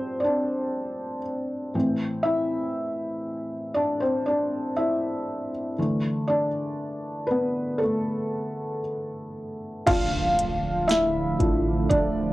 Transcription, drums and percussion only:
9.87 kick, closed hi-hat, crash
10.39 closed hi-hat
10.89 snare, closed hi-hat
11.40 kick, closed hi-hat
11.90 kick, closed hi-hat

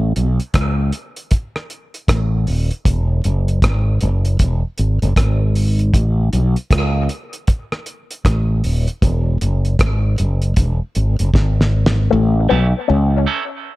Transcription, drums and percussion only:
0.16 closed hi-hat
0.40 closed hi-hat
0.54 kick, cross-stick, closed hi-hat
0.92 closed hi-hat
1.16 closed hi-hat
1.31 kick, closed hi-hat
1.56 cross-stick
1.70 closed hi-hat
1.94 closed hi-hat
2.08 kick, cross-stick, closed hi-hat
2.47 open hi-hat
2.71 closed hi-hat
2.85 kick, closed hi-hat
3.24 closed hi-hat
3.48 closed hi-hat
3.62 kick, cross-stick, closed hi-hat
4.01 closed hi-hat
4.25 closed hi-hat
4.39 kick, closed hi-hat
4.78 closed hi-hat
5.02 closed hi-hat
5.16 kick, cross-stick, closed hi-hat
5.55 open hi-hat
5.79 closed hi-hat
5.94 kick, closed hi-hat
6.33 closed hi-hat
6.56 closed hi-hat
6.71 kick, cross-stick, closed hi-hat
7.09 closed hi-hat
7.33 closed hi-hat
7.47 kick, closed hi-hat
7.72 cross-stick
7.86 closed hi-hat
8.11 closed hi-hat
8.25 kick, cross-stick, closed hi-hat
8.64 open hi-hat
8.87 closed hi-hat
9.02 kick, closed hi-hat
9.41 closed hi-hat
9.65 closed hi-hat
9.79 kick, cross-stick, closed hi-hat
10.18 closed hi-hat
10.42 closed hi-hat
10.56 kick, closed hi-hat
10.95 closed hi-hat
11.19 closed hi-hat
11.34 kick, snare
11.61 snare
11.86 snare

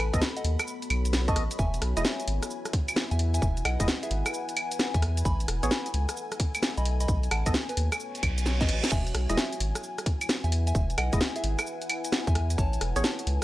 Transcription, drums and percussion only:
0.14 kick, closed hi-hat, cabasa
0.22 snare, cabasa
0.37 open hi-hat, cabasa
0.45 open hi-hat
0.59 cross-stick, closed hi-hat, cabasa, claves
0.67 cabasa
0.82 closed hi-hat, cabasa
0.90 open hi-hat, claves
1.05 closed hi-hat, cabasa
1.13 snare, cabasa
1.28 kick, closed hi-hat, cabasa
1.36 cross-stick, open hi-hat
1.51 closed hi-hat, cabasa
1.59 kick, cabasa
1.74 closed hi-hat, cabasa
1.82 cross-stick, open hi-hat
1.97 closed hi-hat, cabasa
2.05 snare, cabasa
2.20 closed hi-hat, cabasa
2.28 open hi-hat
2.43 cross-stick, closed hi-hat, cabasa
2.51 cabasa
2.65 cross-stick, closed hi-hat, cabasa
2.73 kick, open hi-hat
2.88 closed hi-hat, cabasa, claves
2.96 snare, cabasa
3.11 closed hi-hat, cabasa
3.19 open hi-hat
3.34 closed hi-hat, cabasa
3.42 kick, cabasa
3.57 closed hi-hat, cabasa
3.65 cross-stick, open hi-hat, claves
3.80 kick, closed hi-hat, cabasa
3.88 snare, cabasa
4.03 open hi-hat, cabasa
4.11 open hi-hat
4.26 cross-stick, closed hi-hat, cabasa, claves
4.34 cabasa
4.49 closed hi-hat, cabasa
4.57 open hi-hat, claves
4.72 closed hi-hat, cabasa
4.79 snare, cabasa
4.94 kick, closed hi-hat, cabasa
5.02 cross-stick, open hi-hat
5.17 closed hi-hat, cabasa
5.25 kick, cabasa
5.40 closed hi-hat, cabasa
5.48 cross-stick, open hi-hat
5.63 closed hi-hat, cabasa
5.71 snare, cabasa
5.86 closed hi-hat, cabasa
5.94 open hi-hat
6.09 cross-stick, closed hi-hat, cabasa
6.17 cabasa
6.32 cross-stick, closed hi-hat, cabasa
6.40 kick, open hi-hat
6.55 closed hi-hat, cabasa, claves
6.63 snare, cabasa
6.77 closed hi-hat, cabasa
6.85 open hi-hat
7.00 closed hi-hat, cabasa
7.08 kick, cabasa
7.23 closed hi-hat, cabasa
7.31 cross-stick, open hi-hat, claves
7.46 kick, closed hi-hat, cabasa
7.54 snare, cabasa
7.69 open hi-hat, cabasa
7.77 open hi-hat
7.92 cross-stick, closed hi-hat, cabasa, claves
8.00 cabasa
8.15 closed hi-hat, cabasa
8.23 kick, open hi-hat, claves
8.38 closed hi-hat, cabasa
8.46 snare, cabasa
8.61 kick, snare, closed hi-hat, cabasa
8.69 open hi-hat
8.84 snare, closed hi-hat, cabasa
8.92 kick, crash, cabasa
9.07 closed hi-hat, cabasa
9.15 cross-stick, open hi-hat
9.30 closed hi-hat, cabasa
9.38 snare, cabasa
9.53 closed hi-hat, cabasa
9.60 open hi-hat
9.75 cross-stick, closed hi-hat, cabasa
9.83 cabasa
9.98 cross-stick, closed hi-hat, cabasa
10.06 kick, open hi-hat
10.21 closed hi-hat, cabasa, claves
10.29 snare, cabasa
10.44 closed hi-hat, cabasa
10.52 open hi-hat
10.67 closed hi-hat, cabasa
10.75 kick, cabasa
10.90 closed hi-hat, cabasa
10.98 cross-stick, open hi-hat, claves
11.13 kick, closed hi-hat, cabasa
11.21 snare, cabasa
11.36 open hi-hat, cabasa
11.44 open hi-hat
11.59 cross-stick, closed hi-hat, cabasa, claves
11.67 cabasa
11.82 closed hi-hat, cabasa
11.90 open hi-hat, claves
12.04 closed hi-hat, cabasa
12.12 snare, cabasa
12.27 kick, closed hi-hat, cabasa
12.35 cross-stick, open hi-hat
12.50 closed hi-hat, cabasa
12.58 kick, cabasa
12.73 closed hi-hat, cabasa
12.81 cross-stick, open hi-hat
12.96 closed hi-hat, cabasa
13.04 snare, cabasa
13.19 closed hi-hat, cabasa
13.27 open hi-hat

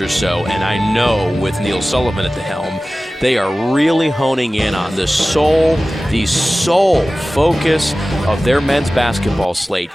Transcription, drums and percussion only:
0.17 kick
0.46 snare, open hi-hat
1.05 kick, snare, open hi-hat
1.64 snare, open hi-hat
1.94 kick
2.23 kick, crash
4.57 kick, snare, crash, tambourine
4.72 tambourine
4.86 tambourine
5.02 kick
5.15 tambourine, crash
5.19 snare
5.44 tambourine
5.59 tambourine
5.74 kick, snare, tambourine, crash
5.89 tambourine
6.02 kick, tambourine
6.17 tambourine
6.32 snare, tambourine, crash
6.62 tambourine
6.92 kick, snare, tambourine, crash
7.07 tambourine
7.22 tambourine
7.37 kick
7.51 snare, tambourine, crash
7.80 tambourine
8.10 kick, snare, tambourine, crash
8.24 tambourine
8.38 kick, tambourine
8.55 tambourine
8.68 snare, tambourine, crash
8.98 tambourine
9.27 kick, snare, tambourine, crash
9.41 tambourine

